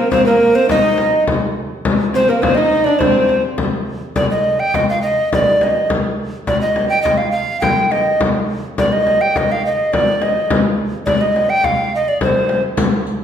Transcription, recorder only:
Already playing: A#4
0.11 C5
0.26 A#4
0.55 C5
0.70 D#5
2.15 C5
2.29 A#4
2.42 C5
2.55 D#5
2.84 D5
2.99 C5
4.16 D5
4.31 D#5
4.60 G5
4.75 D#5
4.89 F5
5.02 D#5
5.33 D5
5.63 D#5
6.47 D5
6.61 D#5
6.89 G5
7.02 D#5
7.18 F5
7.31 F5
7.61 G5
7.91 D#5
8.79 D5
8.93 D#5
9.21 G5
9.37 D#5
9.52 F5
9.66 D#5
9.93 D5
10.22 D#5
11.06 D5
11.21 D#5
11.50 G5
11.64 F5
11.95 D#5
12.08 D5
12.23 C5

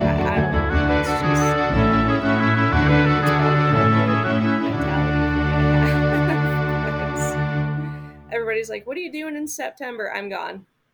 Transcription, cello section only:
0.03 D2
0.19 D2
0.37 D2
0.55 D2
0.72 D3
1.23 D3
1.73 A2
2.23 A2
2.73 D3
3.23 D3
3.73 A2
4.25 A2
4.77 D3

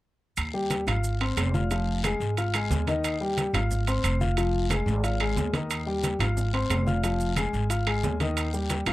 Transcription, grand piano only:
0.54 G3 G4 G5
0.88 F4 F5 F6
1.21 C4 C5 C6
1.54 F4 F5 F6
1.71 F3 F4 F5
2.04 G#3 G#4 G#5
2.38 F4 F5 F6
2.54 G#3 G#4 G#5
2.88 D#3 D#4 D#5
3.21 G3 G4 G5
3.54 F4 F5 F6
3.88 C4 C5 C6
4.21 F4 F5 F6
4.38 F3 F4 F5
4.71 G#3 G#4 G#5
5.04 F4 F5 F6
5.20 G#3 G#4 G#5
5.53 D#3 D#4 D#5
5.87 G3 G4 G5
6.20 F4 F5 F6
6.53 C4 C5 C6
6.87 F4 F5 F6
7.03 F3 F4 F5
7.37 G#3 G#4 G#5
7.70 F4 F5 F6
7.86 G#3 G#4 G#5
8.21 D#3 D#4 D#5
8.53 G3 G4 G5
8.87 F4 F5 F6

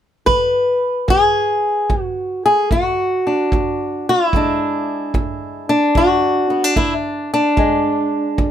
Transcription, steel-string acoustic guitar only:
0.26 B4
1.08 E2 G#4
1.90 E2
2.02 F#4
2.46 G#4
2.71 E2 F#4
3.27 D4
3.53 E2
4.09 F4
4.27 E4
4.34 E2 G#3 D4
5.15 E2
5.69 D4
5.95 E2 F#4
6.50 B3
6.64 D4
6.76 E2 E4
7.34 D4
7.57 E2 G#3
8.38 E2

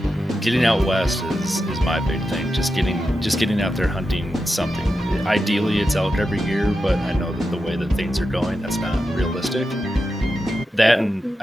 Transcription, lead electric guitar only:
0.57 D5
0.68 A#4
0.80 D5
0.92 A#4
1.06 D5
1.18 A#4
1.30 D5
1.43 A#4
1.56 D5
1.68 A#4
1.82 D5
1.94 A#4
2.07 G4
4.62 D5
4.74 A#4
4.87 D5
4.99 A#4
5.13 D5
5.25 A#4
5.38 D5
5.51 A#4
5.64 D5
5.77 A#4
5.90 D5
6.02 A#4
6.14 G4
8.69 A#4
8.83 C5
8.95 D5
9.07 C#5
9.20 C5
9.32 D5
9.45 G5
9.59 D5
9.71 G5
9.84 A#5
9.96 G5
10.09 A#5
10.22 C6
10.35 A#5
10.48 C6

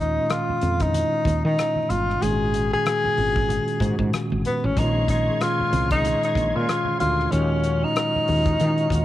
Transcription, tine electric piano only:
Already playing: A#2 D#3 G#3 C#4 F4
0.15 A#2 D#3 G#3 C#4
0.19 F4
0.79 A#2 D#3 G#3 C#4
0.83 E4
0.90 F4
2.20 A#2 D#3 G#3 C#4
2.25 F4
2.31 F#4
3.16 A#2 D#3 G#3 C#4
3.21 F4
3.27 F#4
3.79 A#2 D#3 G#3 C#4
3.84 F#4
4.76 A#2 D#3 G#3 C#4
4.80 F4
5.26 A#2 D#3 G#3 C#4
5.30 G#4
5.90 A#2 D#3 G#3 C#4
5.95 G#4
7.30 A#2 D#3 G#3 C#4
7.35 F4
8.27 A#2 D#3 G#3 C#4
8.31 E4
8.37 F4
8.90 A#2 D#3 G#3 C#4 F4

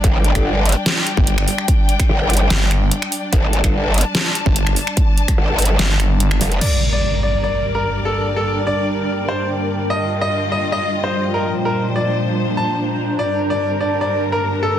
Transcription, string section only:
Already playing: G3 D4 D5
0.04 G5
3.33 A5
6.61 G2 G3 A#4 D5
9.90 F4 D#5
11.54 A#2 F3 D4 C5
13.19 G2 G3 A#4

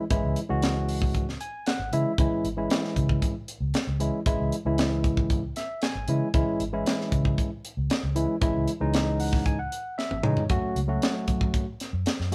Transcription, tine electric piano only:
0.10 E3 G#3 C#4 E4
0.49 E3 G#3 C#4 F#4
1.41 G#5
1.67 F#5
1.93 E3 G#3 C#4 E4 E5
2.19 E3 G#3 C#4 E4
2.57 E3 G#3 C#4 E4
4.00 E3 G#3 C#4 E4
4.26 E3 G#3 C#4 E4
4.66 E3 G#3 C#4 E4
5.57 E5
5.83 G#5
6.08 E3 G#3 C#4 E4
6.34 E3 G#3 C#4 E4
6.73 E3 G#3 C#4 E4
8.15 E3 G#3 C#4 E4
8.41 E3 G#3 C#4 E4
8.80 E3 G#3 C#4 D#4
9.20 F#5
9.46 G#5
9.59 F#5
9.98 E5
10.23 E3 G#3 C#4 D#4 C#5
10.49 F#3 A3 C#4 F#4
10.88 F#3 A3 C#4 F#4
12.32 F#3 A3

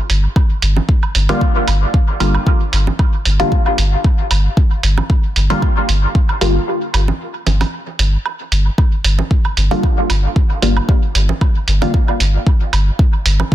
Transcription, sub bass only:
0.10 G1
0.63 G1
1.15 G1
1.68 G1
2.20 G1
2.73 G1
3.26 G1
3.78 G1
4.31 G1
4.83 G1
5.36 G1
5.89 G1
6.41 G1
6.94 G1
7.47 G1
7.99 G1
8.52 G1
9.04 G1
9.57 G1
10.10 G1
10.62 G1
11.15 G1
11.68 G1
12.20 G1
12.73 G1
13.25 G1

